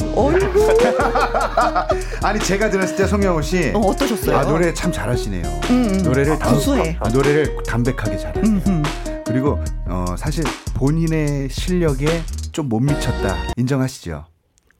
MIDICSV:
0, 0, Header, 1, 8, 480
1, 0, Start_track
1, 0, Time_signature, 4, 2, 24, 8
1, 0, Key_signature, -6, "minor"
1, 0, Tempo, 402685
1, 16128, End_track
2, 0, Start_track
2, 0, Title_t, "Violin section"
2, 0, Program_c, 0, 48
2, 15361, Note_on_c, 0, 82, 113
2, 16128, Note_off_c, 0, 82, 0
2, 16128, End_track
3, 0, Start_track
3, 0, Title_t, "Nylon-string guitar"
3, 0, Program_c, 1, 24
3, 6, Note_on_c, 1, 63, 94
3, 341, Note_off_c, 1, 63, 0
3, 364, Note_on_c, 1, 66, 78
3, 453, Note_off_c, 1, 66, 0
3, 718, Note_on_c, 1, 65, 77
3, 902, Note_off_c, 1, 65, 0
3, 956, Note_on_c, 1, 66, 93
3, 1140, Note_off_c, 1, 66, 0
3, 1202, Note_on_c, 1, 70, 75
3, 1652, Note_off_c, 1, 70, 0
3, 1687, Note_on_c, 1, 73, 78
3, 1867, Note_off_c, 1, 73, 0
3, 1929, Note_on_c, 1, 63, 98
3, 2263, Note_off_c, 1, 63, 0
3, 2277, Note_on_c, 1, 66, 86
3, 2369, Note_off_c, 1, 66, 0
3, 2642, Note_on_c, 1, 65, 83
3, 3092, Note_off_c, 1, 65, 0
3, 3114, Note_on_c, 1, 63, 77
3, 3299, Note_off_c, 1, 63, 0
3, 3362, Note_on_c, 1, 63, 93
3, 3812, Note_off_c, 1, 63, 0
3, 3837, Note_on_c, 1, 63, 94
3, 4176, Note_off_c, 1, 63, 0
3, 4194, Note_on_c, 1, 66, 74
3, 4288, Note_off_c, 1, 66, 0
3, 4558, Note_on_c, 1, 65, 83
3, 4741, Note_off_c, 1, 65, 0
3, 4792, Note_on_c, 1, 66, 95
3, 4978, Note_off_c, 1, 66, 0
3, 5038, Note_on_c, 1, 68, 68
3, 5490, Note_off_c, 1, 68, 0
3, 5526, Note_on_c, 1, 72, 83
3, 5707, Note_off_c, 1, 72, 0
3, 5758, Note_on_c, 1, 63, 99
3, 6097, Note_off_c, 1, 63, 0
3, 6119, Note_on_c, 1, 66, 84
3, 6211, Note_off_c, 1, 66, 0
3, 6480, Note_on_c, 1, 65, 93
3, 6931, Note_off_c, 1, 65, 0
3, 6967, Note_on_c, 1, 63, 74
3, 7147, Note_off_c, 1, 63, 0
3, 7203, Note_on_c, 1, 63, 90
3, 7652, Note_off_c, 1, 63, 0
3, 7686, Note_on_c, 1, 63, 97
3, 8021, Note_off_c, 1, 63, 0
3, 8044, Note_on_c, 1, 66, 80
3, 8134, Note_off_c, 1, 66, 0
3, 8398, Note_on_c, 1, 65, 77
3, 8582, Note_off_c, 1, 65, 0
3, 8635, Note_on_c, 1, 66, 93
3, 8820, Note_off_c, 1, 66, 0
3, 8881, Note_on_c, 1, 70, 78
3, 9332, Note_off_c, 1, 70, 0
3, 9367, Note_on_c, 1, 73, 76
3, 9547, Note_off_c, 1, 73, 0
3, 9608, Note_on_c, 1, 63, 101
3, 9942, Note_off_c, 1, 63, 0
3, 9956, Note_on_c, 1, 66, 89
3, 10049, Note_off_c, 1, 66, 0
3, 10322, Note_on_c, 1, 65, 83
3, 10772, Note_off_c, 1, 65, 0
3, 10794, Note_on_c, 1, 63, 77
3, 10979, Note_off_c, 1, 63, 0
3, 11042, Note_on_c, 1, 63, 90
3, 11492, Note_off_c, 1, 63, 0
3, 15365, Note_on_c, 1, 63, 98
3, 15701, Note_off_c, 1, 63, 0
3, 15723, Note_on_c, 1, 66, 79
3, 15813, Note_off_c, 1, 66, 0
3, 16076, Note_on_c, 1, 65, 80
3, 16128, Note_off_c, 1, 65, 0
3, 16128, End_track
4, 0, Start_track
4, 0, Title_t, "Felt piano"
4, 0, Program_c, 2, 0
4, 0, Control_c, 2, 64, 127
4, 14, Control_c, 2, 64, 0
4, 15344, Note_on_c, 2, 51, 92
4, 15352, Note_on_c, 2, 54, 96
4, 15358, Note_on_c, 2, 58, 95
4, 15366, Note_on_c, 2, 66, 98
4, 15373, Note_on_c, 2, 70, 112
4, 15591, Control_c, 2, 64, 127
4, 16053, Note_off_c, 2, 51, 0
4, 16057, Note_off_c, 2, 54, 0
4, 16060, Note_off_c, 2, 58, 0
4, 16064, Note_off_c, 2, 66, 0
4, 16067, Note_off_c, 2, 70, 0
4, 16128, End_track
5, 0, Start_track
5, 0, Title_t, "808-style bass"
5, 0, Program_c, 3, 38
5, 0, Note_on_c, 3, 27, 113
5, 230, Note_off_c, 3, 27, 0
5, 239, Note_on_c, 3, 34, 102
5, 700, Note_off_c, 3, 34, 0
5, 719, Note_on_c, 3, 27, 105
5, 950, Note_off_c, 3, 27, 0
5, 1199, Note_on_c, 3, 27, 104
5, 2236, Note_off_c, 3, 27, 0
5, 2279, Note_on_c, 3, 27, 102
5, 2625, Note_off_c, 3, 27, 0
5, 2640, Note_on_c, 3, 27, 107
5, 3215, Note_off_c, 3, 27, 0
5, 3599, Note_on_c, 3, 39, 105
5, 3830, Note_off_c, 3, 39, 0
5, 3839, Note_on_c, 3, 27, 111
5, 4070, Note_off_c, 3, 27, 0
5, 4079, Note_on_c, 3, 27, 100
5, 4540, Note_off_c, 3, 27, 0
5, 4559, Note_on_c, 3, 27, 103
5, 4789, Note_off_c, 3, 27, 0
5, 5040, Note_on_c, 3, 27, 105
5, 6076, Note_off_c, 3, 27, 0
5, 6120, Note_on_c, 3, 27, 102
5, 6465, Note_off_c, 3, 27, 0
5, 6480, Note_on_c, 3, 27, 110
5, 7080, Note_on_c, 3, 39, 99
5, 7098, Note_off_c, 3, 27, 0
5, 7422, Note_off_c, 3, 39, 0
5, 7439, Note_on_c, 3, 27, 103
5, 7670, Note_off_c, 3, 27, 0
5, 7680, Note_on_c, 3, 27, 113
5, 7910, Note_off_c, 3, 27, 0
5, 7920, Note_on_c, 3, 34, 102
5, 8380, Note_off_c, 3, 34, 0
5, 8399, Note_on_c, 3, 27, 103
5, 8630, Note_off_c, 3, 27, 0
5, 8879, Note_on_c, 3, 27, 105
5, 9916, Note_off_c, 3, 27, 0
5, 9959, Note_on_c, 3, 27, 101
5, 10305, Note_off_c, 3, 27, 0
5, 10319, Note_on_c, 3, 27, 105
5, 10895, Note_off_c, 3, 27, 0
5, 11279, Note_on_c, 3, 39, 108
5, 11509, Note_off_c, 3, 39, 0
5, 11519, Note_on_c, 3, 27, 113
5, 11749, Note_off_c, 3, 27, 0
5, 11759, Note_on_c, 3, 27, 103
5, 12220, Note_off_c, 3, 27, 0
5, 12239, Note_on_c, 3, 27, 104
5, 12469, Note_off_c, 3, 27, 0
5, 12719, Note_on_c, 3, 27, 107
5, 13756, Note_off_c, 3, 27, 0
5, 13799, Note_on_c, 3, 27, 101
5, 14145, Note_off_c, 3, 27, 0
5, 14159, Note_on_c, 3, 27, 107
5, 14639, Note_on_c, 3, 39, 101
5, 14657, Note_off_c, 3, 27, 0
5, 14867, Note_off_c, 3, 39, 0
5, 15359, Note_on_c, 3, 27, 113
5, 15589, Note_off_c, 3, 27, 0
5, 15599, Note_on_c, 3, 34, 102
5, 16060, Note_off_c, 3, 34, 0
5, 16079, Note_on_c, 3, 27, 105
5, 16128, Note_off_c, 3, 27, 0
5, 16128, End_track
6, 0, Start_track
6, 0, Title_t, "Downlifter"
6, 0, Program_c, 4, 103
6, 0, Note_on_c, 4, 60, 86
6, 3839, Note_off_c, 4, 60, 0
6, 16128, End_track
7, 0, Start_track
7, 0, Title_t, "Impact"
7, 0, Program_c, 5, 103
7, 15359, Note_on_c, 5, 60, 87
7, 16128, Note_off_c, 5, 60, 0
7, 16128, End_track
8, 0, Start_track
8, 0, Title_t, "Drums"
8, 480, Note_on_c, 9, 42, 77
8, 599, Note_off_c, 9, 42, 0
8, 720, Note_on_c, 9, 42, 55
8, 780, Note_off_c, 9, 42, 0
8, 780, Note_on_c, 9, 42, 55
8, 840, Note_off_c, 9, 42, 0
8, 840, Note_on_c, 9, 42, 53
8, 900, Note_off_c, 9, 42, 0
8, 900, Note_on_c, 9, 42, 56
8, 953, Note_off_c, 9, 42, 0
8, 953, Note_on_c, 9, 42, 84
8, 954, Note_on_c, 9, 39, 90
8, 959, Note_on_c, 9, 38, 110
8, 1072, Note_off_c, 9, 42, 0
8, 1073, Note_off_c, 9, 39, 0
8, 1079, Note_off_c, 9, 38, 0
8, 1196, Note_on_c, 9, 42, 72
8, 1315, Note_off_c, 9, 42, 0
8, 1439, Note_on_c, 9, 42, 67
8, 1558, Note_off_c, 9, 42, 0
8, 1679, Note_on_c, 9, 42, 73
8, 1799, Note_off_c, 9, 42, 0
8, 1920, Note_on_c, 9, 42, 76
8, 2039, Note_off_c, 9, 42, 0
8, 2400, Note_on_c, 9, 42, 79
8, 2519, Note_off_c, 9, 42, 0
8, 2642, Note_on_c, 9, 42, 65
8, 2762, Note_off_c, 9, 42, 0
8, 2872, Note_on_c, 9, 42, 84
8, 2873, Note_on_c, 9, 39, 91
8, 2879, Note_on_c, 9, 38, 115
8, 2991, Note_off_c, 9, 42, 0
8, 2992, Note_off_c, 9, 39, 0
8, 2998, Note_off_c, 9, 38, 0
8, 3116, Note_on_c, 9, 42, 71
8, 3235, Note_off_c, 9, 42, 0
8, 3359, Note_on_c, 9, 42, 69
8, 3478, Note_off_c, 9, 42, 0
8, 3840, Note_on_c, 9, 42, 73
8, 3959, Note_off_c, 9, 42, 0
8, 4320, Note_on_c, 9, 42, 80
8, 4439, Note_off_c, 9, 42, 0
8, 4559, Note_on_c, 9, 42, 55
8, 4620, Note_off_c, 9, 42, 0
8, 4620, Note_on_c, 9, 42, 54
8, 4679, Note_off_c, 9, 42, 0
8, 4679, Note_on_c, 9, 42, 55
8, 4739, Note_off_c, 9, 42, 0
8, 4739, Note_on_c, 9, 42, 53
8, 4792, Note_off_c, 9, 42, 0
8, 4792, Note_on_c, 9, 42, 86
8, 4793, Note_on_c, 9, 39, 95
8, 4799, Note_on_c, 9, 38, 115
8, 4911, Note_off_c, 9, 42, 0
8, 4912, Note_off_c, 9, 39, 0
8, 4918, Note_off_c, 9, 38, 0
8, 5036, Note_on_c, 9, 42, 71
8, 5155, Note_off_c, 9, 42, 0
8, 5279, Note_on_c, 9, 42, 69
8, 5398, Note_off_c, 9, 42, 0
8, 5519, Note_on_c, 9, 42, 71
8, 5638, Note_off_c, 9, 42, 0
8, 5760, Note_on_c, 9, 42, 75
8, 5879, Note_off_c, 9, 42, 0
8, 6240, Note_on_c, 9, 42, 79
8, 6359, Note_off_c, 9, 42, 0
8, 6483, Note_on_c, 9, 46, 49
8, 6602, Note_off_c, 9, 46, 0
8, 6712, Note_on_c, 9, 42, 85
8, 6713, Note_on_c, 9, 39, 88
8, 6719, Note_on_c, 9, 38, 117
8, 6831, Note_off_c, 9, 42, 0
8, 6832, Note_off_c, 9, 39, 0
8, 6838, Note_off_c, 9, 38, 0
8, 6959, Note_on_c, 9, 42, 59
8, 7019, Note_off_c, 9, 42, 0
8, 7019, Note_on_c, 9, 42, 60
8, 7079, Note_off_c, 9, 42, 0
8, 7079, Note_on_c, 9, 42, 63
8, 7139, Note_off_c, 9, 42, 0
8, 7139, Note_on_c, 9, 42, 58
8, 7199, Note_off_c, 9, 42, 0
8, 7199, Note_on_c, 9, 42, 42
8, 7319, Note_off_c, 9, 42, 0
8, 7319, Note_on_c, 9, 42, 70
8, 7438, Note_off_c, 9, 42, 0
8, 7439, Note_on_c, 9, 46, 52
8, 7558, Note_off_c, 9, 46, 0
8, 7679, Note_on_c, 9, 42, 76
8, 7799, Note_off_c, 9, 42, 0
8, 8160, Note_on_c, 9, 42, 78
8, 8279, Note_off_c, 9, 42, 0
8, 8399, Note_on_c, 9, 42, 54
8, 8459, Note_off_c, 9, 42, 0
8, 8459, Note_on_c, 9, 42, 56
8, 8519, Note_off_c, 9, 42, 0
8, 8519, Note_on_c, 9, 42, 57
8, 8580, Note_off_c, 9, 42, 0
8, 8580, Note_on_c, 9, 42, 54
8, 8632, Note_off_c, 9, 42, 0
8, 8632, Note_on_c, 9, 42, 84
8, 8633, Note_on_c, 9, 39, 90
8, 8639, Note_on_c, 9, 38, 118
8, 8751, Note_off_c, 9, 42, 0
8, 8752, Note_off_c, 9, 39, 0
8, 8758, Note_off_c, 9, 38, 0
8, 8876, Note_on_c, 9, 42, 70
8, 8995, Note_off_c, 9, 42, 0
8, 9118, Note_on_c, 9, 42, 70
8, 9238, Note_off_c, 9, 42, 0
8, 9359, Note_on_c, 9, 42, 72
8, 9478, Note_off_c, 9, 42, 0
8, 9600, Note_on_c, 9, 42, 76
8, 9719, Note_off_c, 9, 42, 0
8, 10079, Note_on_c, 9, 42, 80
8, 10199, Note_off_c, 9, 42, 0
8, 10322, Note_on_c, 9, 42, 64
8, 10442, Note_off_c, 9, 42, 0
8, 10552, Note_on_c, 9, 42, 87
8, 10553, Note_on_c, 9, 39, 93
8, 10559, Note_on_c, 9, 38, 119
8, 10671, Note_off_c, 9, 42, 0
8, 10672, Note_off_c, 9, 39, 0
8, 10678, Note_off_c, 9, 38, 0
8, 10796, Note_on_c, 9, 42, 70
8, 10915, Note_off_c, 9, 42, 0
8, 11039, Note_on_c, 9, 42, 66
8, 11158, Note_off_c, 9, 42, 0
8, 11519, Note_on_c, 9, 42, 76
8, 11639, Note_off_c, 9, 42, 0
8, 11999, Note_on_c, 9, 42, 80
8, 12119, Note_off_c, 9, 42, 0
8, 12239, Note_on_c, 9, 42, 55
8, 12299, Note_off_c, 9, 42, 0
8, 12299, Note_on_c, 9, 42, 54
8, 12359, Note_off_c, 9, 42, 0
8, 12359, Note_on_c, 9, 42, 54
8, 12419, Note_off_c, 9, 42, 0
8, 12419, Note_on_c, 9, 42, 57
8, 12472, Note_off_c, 9, 42, 0
8, 12472, Note_on_c, 9, 42, 87
8, 12473, Note_on_c, 9, 39, 92
8, 12478, Note_on_c, 9, 38, 117
8, 12591, Note_off_c, 9, 42, 0
8, 12592, Note_off_c, 9, 39, 0
8, 12598, Note_off_c, 9, 38, 0
8, 12715, Note_on_c, 9, 42, 73
8, 12834, Note_off_c, 9, 42, 0
8, 12958, Note_on_c, 9, 42, 71
8, 13078, Note_off_c, 9, 42, 0
8, 13199, Note_on_c, 9, 42, 75
8, 13318, Note_off_c, 9, 42, 0
8, 13439, Note_on_c, 9, 42, 74
8, 13558, Note_off_c, 9, 42, 0
8, 13919, Note_on_c, 9, 42, 81
8, 14038, Note_off_c, 9, 42, 0
8, 14163, Note_on_c, 9, 46, 48
8, 14282, Note_off_c, 9, 46, 0
8, 14392, Note_on_c, 9, 42, 84
8, 14393, Note_on_c, 9, 39, 91
8, 14399, Note_on_c, 9, 38, 115
8, 14511, Note_off_c, 9, 42, 0
8, 14512, Note_off_c, 9, 39, 0
8, 14518, Note_off_c, 9, 38, 0
8, 14639, Note_on_c, 9, 42, 59
8, 14699, Note_off_c, 9, 42, 0
8, 14699, Note_on_c, 9, 42, 62
8, 14759, Note_off_c, 9, 42, 0
8, 14759, Note_on_c, 9, 42, 61
8, 14819, Note_off_c, 9, 42, 0
8, 14819, Note_on_c, 9, 42, 60
8, 14939, Note_off_c, 9, 42, 0
8, 15359, Note_on_c, 9, 49, 100
8, 15360, Note_on_c, 9, 42, 79
8, 15479, Note_off_c, 9, 42, 0
8, 15479, Note_off_c, 9, 49, 0
8, 15840, Note_on_c, 9, 42, 85
8, 15959, Note_off_c, 9, 42, 0
8, 16079, Note_on_c, 9, 42, 55
8, 16128, Note_off_c, 9, 42, 0
8, 16128, End_track
0, 0, End_of_file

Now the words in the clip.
거고요. 어이구 아니 제가 들었을 때 송영호 씨 어, 어떠셨어요? 아, 노래 참 잘하시네요. 음, 노래를 담, 구수해. 아, 노래를 담백하게 잘하세요. 그리고 어 사실 본인의 실력에 좀못 미쳤다 인정하시죠?